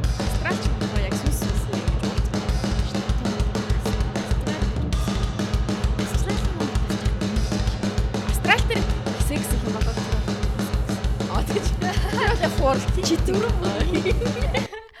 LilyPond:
\new DrumStaff \with { instrumentName = "Drums" } \drummode { \time 4/4 \tempo 4 = 196 <cymc bd>8 sn16 bd16 <bd cymr>8 sn8 <bd cymr>8 sn8 <bd cymr>8 sn8 | <bd cymr>8 sn16 bd16 <bd cymr>8 sn8 <bd cymr>8 sn8 <bd cymr>8 sn8 | <cymc bd>8 sn16 bd16 <bd cymr>8 sn8 <bd cymr>8 sn8 <bd cymr>8 sn8 | <bd cymr>8 sn16 bd16 <bd cymr>8 sn8 <bd cymr>8 sn8 <bd sn>8 tomfh8 |
<cymc bd cymr>8 sn16 bd16 <bd cymr>8 sn8 <bd cymr>8 sn8 <bd cymr>8 sn8 | <bd cymr>8 sn16 bd16 <bd cymr>8 sn8 <bd cymr>8 sn8 <bd cymr>8 sn8 | <cymc bd>8 sn16 bd16 <bd cymr>8 sn8 <bd cymr>8 sn8 <bd cymr>8 sn8 | <bd cymr>8 sn16 bd16 <bd cymr>8 sn8 <bd cymr>8 sn8 <bd sn>8 sn8 |
<cymc bd>8 sn8 <hho bd>8 sn8 <hho bd>8 sn8 <hho bd>8 sn8 | <hho bd>8 sn8 <hho bd>8 sn8 <hho bd>8 sn8 <hho bd>8 sn8 | <cymc bd>8 sn8 <hho bd>8 sn8 <hho bd>8 sn8 <hho bd>8 sn8 | <hho bd>8 sn8 <hho bd>8 sn8 <hho bd>8 sn8 <hho bd>8 sn8 | }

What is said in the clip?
Астрал ч нь болохоор яг сүнс сүнсээр ингэж уулзгыг яд юм л дээ. Тийм тийм. Астрал гэж бас өөр юм байна. Астрал нь бол бас жоохон димиж юм шиг. Астрал тэр хисекс их юм бол тэр бол яг жоохон секс. Аа тэгж. Тэр бол яг хуурал читинг. Дөрөв мөрний тэгээд.